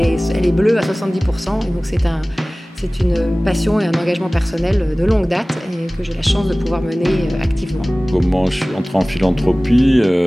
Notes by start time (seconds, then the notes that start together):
0.00 A1 E3 A3, kick, closed hi-hat
0.05 B3 G4
0.12 C#4
0.30 closed hi-hat
0.44 closed hi-hat
0.69 closed hi-hat
0.82 snare, closed hi-hat
1.21 kick, closed hi-hat
1.46 F#1, closed hi-hat
1.61 closed hi-hat
1.97 G1, kick, closed hi-hat
2.23 closed hi-hat
2.38 snare, closed hi-hat
2.77 E1, closed hi-hat
3.00 kick, closed hi-hat
3.11 E3 A3
3.16 A1 C#4, closed hi-hat
3.20 E4
3.55 closed hi-hat
3.80 closed hi-hat
3.93 snare, closed hi-hat
4.33 kick, closed hi-hat
4.58 F#1, closed hi-hat
4.71 kick, closed hi-hat
5.09 kick, closed hi-hat
5.35 snare, closed hi-hat
5.49 snare, closed hi-hat
5.73 closed hi-hat
5.89 D1, closed hi-hat
6.11 closed hi-hat
6.25 G1 E3 A3 B3, kick, closed hi-hat
6.30 G4
6.52 closed hi-hat
6.66 closed hi-hat
6.92 closed hi-hat
7.03 E1 D3 G#3 C4, snare, closed hi-hat
7.07 E4
7.30 closed hi-hat
7.44 kick, closed hi-hat
7.69 G#1, closed hi-hat
7.80 C#3 G3
7.84 A1 B3, closed hi-hat
7.88 F#4
8.08 closed hi-hat
8.20 F#1, kick, closed hi-hat
8.47 closed hi-hat
8.61 snare, closed hi-hat
8.85 closed hi-hat
9.01 E1, closed hi-hat
9.23 closed hi-hat
9.35 D3 A3, closed hi-hat
9.40 A1 C#4 F#4
9.64 closed hi-hat
9.78 closed hi-hat
10.04 closed hi-hat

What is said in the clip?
est, elle est bleue à 70%. Et donc c'est un, c'est une passion et un engagement personnel de longue date et que j'ai la chance de pouvoir mener activement. Comment je suis entré en philanthropie